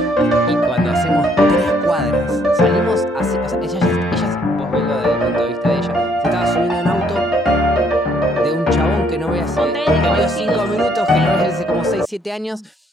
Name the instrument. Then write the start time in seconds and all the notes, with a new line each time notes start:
honky-tonk piano
Already playing: D5
0.17 A#2 D4 C5
0.31 D5
0.47 F3 A#3 D4
0.63 D#5
0.78 F2
0.93 F5
1.08 F3 A#3 D4
1.24 D#5
1.37 G2 A#3 G4 A#4 D5
1.54 C5
1.68 G3 A#3 D4 D5
1.83 D5
1.98 D2
2.13 C5
2.28 G3 A#3 D4
2.45 D5
2.59 F2 A3 F4 A4 C5
2.90 A3 C4 F4
3.20 C2
3.52 A3 C4 F4
3.82 F2 A3
4.11 A1 A2
4.42 G1 G2
4.73 A1 A2 A4 C5
5.04 A#1 A#2 A#4 D5
5.21 C5 D#5
5.34 A#3 F4 A#4 D5
5.65 F1 F2 A#4 D5
5.95 A#3 F4 D5 F5
6.25 A#1 A#2 D#5 G5
6.41 D5 F5
6.55 A#3 F4 D#5 G5
6.70 F5 A5
6.85 F1 F2
7.01 D#5 G5
7.16 A#3 F4 D5 F5
7.32 C5 D#5
7.46 D1 D2 D5 F5
7.76 A#3 F4 C5 D#5
7.91 A#4 D5
8.05 D1 D2
8.22 C5 D#5
8.36 A#3 F4 A#4 D5
8.67 D1 D2 F4 A#4
8.97 A#3 F4
9.27 D1 D2
9.57 A#3 F4 A#4 D5
9.87 D#1 D#2 A#4 D#5
10.04 D5 F5
10.17 A#3 G4 C5 D#5
10.48 A#1 A#2 A#4 D#5
10.78 A#3 G4 D5 F5
11.08 D#1 D#2 D#5 F#5
11.25 D5 F5
11.39 A#3 F#4 C5 D#5
11.68 A#1 A#2 A#4 D#5
11.84 A4 C5
11.99 A#3 F#4 A#4 D5